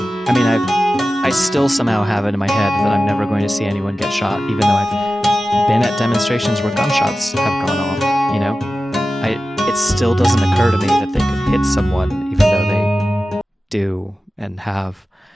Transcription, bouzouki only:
0.00 0.26 E4 medium
0.26 0.32 G#4 medium
0.35 0.66 F#4 medium
0.68 0.98 G#4 medium
0.99 1.25 F#4 medium
1.31 2.16 E4 medium
2.48 3.67 C#4 medium
4.02 4.58 F4 medium
4.62 5.23 G#4 medium
5.24 5.83 G#4 medium
5.83 6.11 F#4 medium
6.14 6.45 E4 medium
6.45 6.72 D4 medium
6.77 6.82 C#4 medium
6.83 6.89 D4 medium
6.90 7.04 C#4 medium
7.07 7.34 B3 medium
7.37 7.65 C#4 medium
7.67 7.96 D4 medium
8.01 8.97 C#4 medium
8.94 9.58 F4 medium
9.58 10.18 F#4 medium
10.24 10.29 G#4 medium
10.29 10.36 F#4 medium
10.37 10.54 G#4 medium
10.56 10.79 A4 medium
10.81 10.86 A4 medium
10.88 10.96 G#4 medium
11.20 12.06 F#4 medium
12.40 13.41 D#4 medium

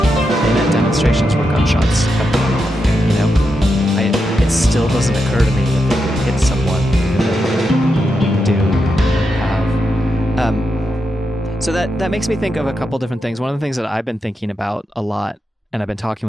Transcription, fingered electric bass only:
0.04 0.23 D2 loud
0.43 0.62 A1 medium
0.68 0.88 G2 loud
0.94 1.23 D2 medium
1.32 1.51 D3 loud
1.58 1.77 B1 medium
1.83 2.30 A1 medium
2.33 2.57 C2 medium
2.60 2.83 A1 medium
2.85 3.32 A1 loud
3.36 3.60 D2 loud
3.62 4.09 G2 medium
4.14 4.37 A2 medium
4.39 4.62 E2 medium
4.64 4.87 A1 loud
4.88 5.36 C2 loud
5.40 5.88 C2 medium
5.92 6.16 D2 loud
6.17 6.41 C2 medium
6.42 6.90 C2 loud
6.94 7.17 F2 medium
7.19 7.67 A2 medium
7.70 7.94 C3 medium
7.96 8.20 G2 medium
8.22 8.69 G2 medium
8.72 8.96 C2 medium
8.99 12.86 A1 medium

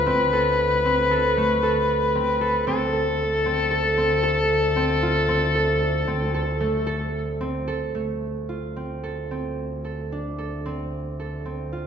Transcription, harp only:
0.00 2.33 F4 medium
0.00 0.32 A4 medium
0.06 0.85 C4 medium
0.33 1.11 A4 medium
0.85 2.15 C4 medium
1.11 1.63 A4 medium
1.37 4.70 A3 medium
1.63 2.41 A4 medium
2.15 2.67 C4 medium
2.41 2.93 A4 medium
2.67 3.45 C4 medium
2.93 3.71 A4 medium
3.46 3.97 C4 medium
3.71 4.23 A4 medium
3.97 4.76 C4 medium
4.23 5.55 A4 medium
4.76 5.28 C4 medium
5.03 7.55 F4 medium
5.28 6.07 C4 medium
5.55 6.34 A4 medium
6.07 7.40 C4 medium
6.34 6.86 A4 medium
6.60 7.94 A3 medium
6.87 7.67 A4 medium
7.41 8.76 C4 medium
7.68 9.03 A4 medium
7.95 11.28 A3 medium
8.49 11.01 F4 soft
8.76 9.31 C4 soft
9.03 9.84 A4 medium
9.31 10.65 C4 soft
9.85 10.38 A4 soft
10.12 11.87 D4 soft
10.38 11.19 A4 medium
10.66 11.45 C4 medium
11.20 11.87 A4 soft
11.45 11.87 C4 soft
11.73 11.87 F4 medium

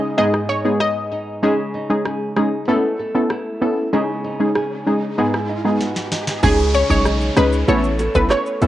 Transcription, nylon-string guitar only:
0.00 0.24 C#3 medium
0.00 0.49 D#4 medium
0.00 2.05 G#4 medium
0.18 1.49 G#2 medium
0.49 1.11 D#4 medium
0.81 1.49 B3 medium
1.12 1.49 D#4 medium
1.43 2.68 C#3 medium
1.74 2.36 D#4 medium
2.06 2.74 G#4 medium
2.37 2.74 D#4 medium
2.68 3.93 A3 medium
2.99 3.61 A4 medium
3.31 3.99 E4 medium
3.62 3.99 A4 medium
3.93 5.24 C#3 medium
4.24 4.87 D#4 medium
4.56 7.71 G#4 medium
4.87 5.49 D#4 medium
5.18 6.49 G#2 medium
5.49 6.11 D#4 medium
5.81 6.49 B3 medium
6.12 6.49 D#4 medium
6.43 7.68 C#3 medium
6.74 7.36 C#4 medium
7.06 7.74 D#4 medium
7.37 8.67 C#4 medium
7.68 8.67 A3 medium
7.99 8.61 A4 medium
8.31 8.67 C#5 medium
8.62 8.67 A4 medium

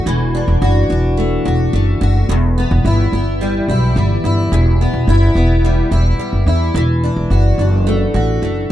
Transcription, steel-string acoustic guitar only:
0.00 1.16 A3 medium
0.00 0.33 D4 medium
0.00 0.61 F#4 medium
0.07 3.57 E3 medium
0.35 0.89 D4 medium
0.62 1.44 F#4 medium
0.90 2.35 D4 medium
1.17 1.72 A3 medium
1.45 2.00 F#4 medium
1.73 2.35 A3 medium
2.01 2.35 F#4 medium
2.29 4.52 E2 medium
2.58 3.12 B3 medium
2.86 3.68 E4 medium
3.13 4.80 B3 medium
3.41 3.96 G3 medium
3.70 4.24 E4 medium
3.97 5.63 G3 medium
4.25 5.08 E4 medium
4.53 6.75 E2 medium
4.81 5.35 B3 medium
5.09 5.91 E4 medium
5.36 6.81 B3 medium
5.65 6.18 G3 medium
5.92 6.46 E4 medium
6.19 6.81 G3 medium
6.48 6.81 E4 medium
6.76 8.71 E3 medium
7.04 7.59 D4 medium
7.31 8.14 F#4 medium
7.59 8.71 D4 medium
7.87 8.42 A3 medium
8.14 8.70 F#4 medium
8.43 8.71 A3 medium

